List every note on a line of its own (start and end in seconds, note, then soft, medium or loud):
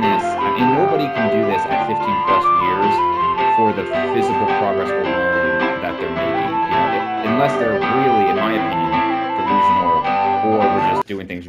0.00 0.55 F1 medium
0.00 0.13 C3 loud
0.00 0.13 F3 loud
0.00 0.13 A3 loud
0.00 0.20 A5 loud
0.05 0.11 F4 loud
0.12 0.33 F3 soft
0.12 0.31 A3 soft
0.12 0.29 F4 medium
0.22 0.40 F5 loud
0.31 0.40 F3 soft
0.31 0.41 A3 soft
0.31 0.40 F4 medium
0.38 0.59 C3 medium
0.38 0.59 F3 medium
0.38 0.58 B5 loud
0.43 0.60 A3 medium
0.43 0.60 F4 medium
0.58 0.94 G1 loud
0.58 0.69 G2 medium
0.58 0.69 D3 medium
0.58 0.69 B3 medium
0.58 0.67 G4 medium
0.58 0.78 A5 loud
0.68 0.89 D3 soft
0.68 0.88 B3 medium
0.68 0.87 G4 medium
0.77 0.96 G5 loud
0.88 0.97 D3 soft
0.88 0.98 B3 soft
0.88 0.97 G4 medium
0.95 1.14 G1 medium
0.95 1.14 G2 soft
0.95 1.15 D3 soft
0.95 1.09 F5 loud
0.99 1.15 B3 medium
0.99 1.16 G4 medium
1.09 1.15 F5 medium
1.14 1.68 G1 medium
1.14 1.25 G2 medium
1.14 1.25 D3 loud
1.14 1.25 B3 medium
1.14 1.24 G4 loud
1.14 1.53 E5 loud
1.25 1.45 D3 soft
1.25 1.44 B3 medium
1.25 1.41 G4 medium
1.43 1.52 D3 soft
1.43 1.52 B3 soft
1.43 1.52 G4 medium
1.51 1.70 G2 medium
1.51 1.70 D3 medium
1.51 1.71 B3 medium
1.51 1.72 G4 medium
1.51 1.68 A5 loud
1.68 2.06 D2 loud
1.68 1.81 A2 medium
1.68 1.81 D3 medium
1.68 1.81 D4 medium
1.68 1.90 G5 loud
1.73 1.79 F4 medium
1.80 2.01 D3 soft
1.80 2.00 D4 soft
1.80 1.99 F4 soft
1.89 2.06 A5 loud
2.00 2.08 D3 medium
2.00 2.09 D4 soft
2.00 2.09 F4 medium
2.05 2.26 A2 medium
2.05 2.26 B5 loud
2.09 2.26 D2 medium
2.09 2.27 D3 medium
2.09 2.27 D4 medium
2.09 2.28 F4 medium
2.25 2.79 D2 medium
2.25 2.37 A2 medium
2.25 2.37 D3 medium
2.25 2.43 C6 loud
2.29 2.38 D4 loud
2.29 2.35 F4 loud
2.37 2.57 D3 soft
2.37 2.57 D4 soft
2.37 2.54 F4 medium
2.43 2.62 D6 loud
2.55 2.64 D3 soft
2.55 2.65 D4 soft
2.55 2.64 F4 medium
2.61 2.81 A2 medium
2.61 2.78 B5 loud
2.65 2.83 D3 medium
2.65 2.83 D4 medium
2.65 2.83 F4 medium
2.79 3.18 F2 loud
2.79 2.92 C3 medium
2.79 3.00 A5 loud
2.83 2.92 F3 medium
2.83 2.93 A3 loud
2.83 2.92 F4 loud
2.93 3.13 F3 soft
2.93 3.12 A3 soft
2.93 3.11 F4 medium
2.99 3.18 B5 loud
3.12 3.20 F3 soft
3.12 3.21 A3 medium
3.12 3.21 F4 medium
3.17 3.37 F2 medium
3.17 3.36 C3 medium
3.17 3.35 C6 loud
3.21 3.37 F3 medium
3.21 3.38 A3 medium
3.21 3.39 F4 medium
3.35 3.90 F2 medium
3.35 3.48 C3 loud
3.35 3.48 F3 loud
3.35 3.67 A5 loud
3.40 3.48 A3 loud
3.40 3.46 F4 loud
3.47 3.68 F3 soft
3.47 3.67 A3 medium
3.47 3.65 F4 medium
3.66 3.76 F3 soft
3.66 3.76 A3 soft
3.66 3.75 F4 medium
3.76 3.93 C3 medium
3.76 3.94 F3 medium
3.76 3.94 A3 medium
3.76 3.95 F4 medium
3.91 4.03 G2 medium
3.91 4.29 G2 loud
3.91 4.04 D3 medium
3.91 4.04 B3 medium
3.91 4.06 E5 loud
3.95 4.02 G4 medium
4.03 4.23 D3 medium
4.03 4.22 B3 soft
4.03 4.20 G4 medium
4.08 4.30 G5 loud
4.08 4.14 A5 medium
4.21 4.31 D3 soft
4.21 4.32 B3 medium
4.21 4.31 G4 medium
4.29 4.48 G2 loud
4.29 4.47 G2 medium
4.29 4.48 D3 medium
4.29 4.50 A5 loud
4.34 4.49 B3 medium
4.34 4.49 G4 medium
4.48 4.58 G2 loud
4.48 5.01 G2 medium
4.48 4.59 D3 loud
4.48 4.59 B3 loud
4.48 4.58 G4 loud
4.48 4.68 G5 loud
4.59 4.79 D3 soft
4.59 4.78 B3 soft
4.59 4.76 G4 medium
4.68 4.85 E5 loud
4.77 4.86 D3 soft
4.77 4.86 B3 medium
4.77 4.87 G4 medium
4.85 5.02 G2 medium
4.85 5.04 D3 medium
4.85 5.05 B3 medium
4.85 5.05 G4 medium
4.85 5.04 D5 medium
5.04 5.40 C2 loud
5.04 5.14 G2 medium
5.04 5.15 D3 medium
5.04 5.14 C4 medium
5.04 5.12 E4 medium
5.04 5.77 C5 loud
5.13 5.34 D3 soft
5.13 5.33 C4 soft
5.13 5.31 E4 medium
5.32 5.42 D3 medium
5.32 5.42 C4 medium
5.32 5.42 E4 medium
5.42 5.60 C2 medium
5.42 5.58 G2 medium
5.42 5.59 D3 medium
5.42 5.60 C4 medium
5.42 5.61 E4 medium
5.60 6.12 C2 loud
5.60 5.70 G2 loud
5.60 5.70 D3 loud
5.60 5.70 C4 loud
5.60 5.68 E4 loud
5.70 5.90 D3 soft
5.70 5.89 C4 medium
5.70 5.88 E4 medium
5.89 5.97 D3 soft
5.89 5.99 C4 medium
5.89 5.98 E4 medium
5.98 6.15 G2 medium
5.98 6.16 D3 medium
5.98 6.17 C4 medium
5.98 6.17 E4 medium
6.16 6.52 A1 loud
6.16 6.34 C3 medium
6.16 6.35 E3 medium
6.16 6.36 A3 medium
6.16 6.37 E4 medium
6.16 6.36 E5 loud
6.34 6.44 C3 medium
6.34 6.45 E3 medium
6.34 6.46 A3 medium
6.34 6.51 G5 loud
6.39 6.44 E4 medium
6.45 6.64 E3 soft
6.45 6.63 A3 medium
6.45 6.61 E4 medium
6.52 6.71 E2 medium
6.52 6.67 A5 medium
6.62 6.71 E3 soft
6.62 6.72 A3 medium
6.62 6.71 E4 medium
6.68 6.89 C3 loud
6.68 6.89 A5 loud
6.73 7.24 A2 loud
6.73 6.91 E3 loud
6.73 6.92 A3 medium
6.73 6.93 E4 loud
6.88 7.00 C3 medium
6.88 7.08 G5 loud
6.92 7.01 E3 medium
6.92 7.00 A3 medium
6.92 6.99 E4 medium
7.00 7.19 E3 soft
7.00 7.18 A3 soft
7.00 7.16 E4 medium
7.06 7.18 F#5 medium
7.17 7.26 E3 soft
7.17 7.28 A3 medium
7.17 7.27 E4 medium
7.17 7.24 F#5 medium
7.23 7.45 A2 medium
7.23 7.45 D3 medium
7.23 7.62 E5 loud
7.28 7.63 G1 loud
7.28 7.47 B3 medium
7.28 7.47 G4 medium
7.46 7.56 A2 medium
7.46 7.56 D3 medium
7.46 7.55 B3 medium
7.46 7.53 G4 medium
7.54 7.74 D3 soft
7.54 7.73 B3 soft
7.54 7.70 G4 medium
7.60 7.80 D5 medium
7.65 7.82 D2 loud
7.72 7.81 D3 soft
7.72 7.82 B3 medium
7.72 7.82 G4 medium
7.80 8.35 G2 loud
7.80 7.99 A2 loud
7.80 8.00 D3 loud
7.80 8.01 B3 loud
7.80 8.02 G4 loud
7.80 8.33 G5 loud
8.00 8.11 A2 medium
8.00 8.11 D3 medium
8.00 8.09 B3 medium
8.00 8.07 G4 medium
8.09 8.28 D3 soft
8.09 8.26 B3 medium
8.09 8.25 G4 medium
8.26 8.37 D3 medium
8.26 8.37 B3 medium
8.26 8.37 G4 medium
8.36 8.74 A1 loud
8.36 8.55 A2 medium
8.36 8.56 E3 medium
8.36 8.58 C4 medium
8.36 8.58 E4 loud
8.36 8.55 E5 loud
8.56 8.66 A2 medium
8.56 8.67 E3 medium
8.56 8.66 C4 medium
8.56 8.74 G5 loud
8.60 8.64 E4 medium
8.65 8.84 C4 medium
8.65 8.83 E4 medium
8.69 8.86 E3 medium
8.69 8.89 A5 loud
8.77 8.93 E2 loud
8.84 8.92 E3 soft
8.84 8.92 C4 medium
8.84 8.94 E4 medium
8.90 9.10 A2 medium
8.90 9.12 E3 loud
8.90 9.12 C4 loud
8.90 9.12 A5 loud
8.95 9.47 A2 medium
8.95 9.13 E4 loud
9.10 9.22 A2 medium
9.10 9.22 E3 medium
9.10 9.22 C4 medium
9.10 9.31 G5 loud
9.15 9.20 E4 medium
9.21 9.40 E3 soft
9.21 9.39 C4 soft
9.21 9.37 E4 medium
9.29 9.48 A5 loud
9.38 9.48 E3 soft
9.38 9.49 C4 soft
9.38 9.48 E4 medium
9.46 9.66 G2 medium
9.46 9.67 D3 medium
9.46 9.68 B3 medium
9.46 9.70 D4 medium
9.46 9.84 B5 loud
9.51 9.86 G1 loud
9.67 9.78 G2 medium
9.67 9.78 D3 medium
9.67 9.77 B3 medium
9.67 9.75 D4 medium
9.76 9.96 D3 soft
9.76 9.95 B3 medium
9.76 9.93 D4 medium
9.84 10.02 B5 loud
9.89 10.05 D2 loud
9.94 10.05 D3 soft
9.94 10.05 B3 soft
9.94 10.05 D4 medium
10.03 10.22 G2 medium
10.03 10.59 G2 loud
10.03 10.24 D3 medium
10.03 10.25 B3 loud
10.03 10.26 D4 loud
10.03 10.56 G5 loud
10.24 10.33 G2 medium
10.24 10.35 D3 medium
10.24 10.34 B3 medium
10.24 10.32 D4 medium
10.33 10.53 D3 soft
10.33 10.51 B3 soft
10.33 10.50 D4 medium
10.51 10.61 D3 soft
10.51 10.60 B3 soft
10.51 10.61 D4 medium
10.58 10.79 A2 medium
10.58 10.80 G3 medium
10.58 10.81 B3 medium
10.58 10.82 D4 medium
10.58 10.80 G5 loud
10.62 10.97 G1 loud
10.78 10.90 A2 medium
10.78 10.90 G3 medium
10.78 10.98 A5 loud
10.83 10.90 B3 medium
10.83 10.88 D4 medium
10.89 11.02 G3 medium
10.89 11.02 B3 soft
10.89 11.02 D4 medium
10.96 11.02 B5 loud